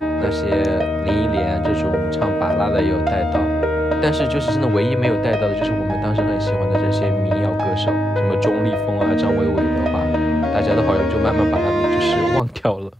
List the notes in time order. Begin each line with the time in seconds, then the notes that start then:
Already playing: D#2 D#4
0.23 A#4
0.52 D#4
0.80 D#5
1.08 D#4
1.37 F5
1.65 D#4
1.94 A#4
2.22 D#4
2.50 D#5
2.78 D#4
3.07 F5
3.35 D#4
3.63 A#4
3.91 D#4
4.20 D#5
4.48 G#1 D#4
4.77 B4
5.05 D#4
5.33 D#5
5.61 D#4
5.90 G#5
6.18 D#4
6.47 B4
6.75 D#4
7.03 D#5
7.31 D#4
7.59 G#5
7.88 D#4
8.16 B4
8.44 D#4
8.73 D#5
9.01 D#2 A#3 D#4
9.29 A#4
9.58 B3 D#4
9.86 D#5
10.14 A#3 D#4
10.43 C#4 F5
10.71 D#4
10.99 A#4
11.27 D#4
11.56 F4 D#5
11.84 D#4
12.13 F5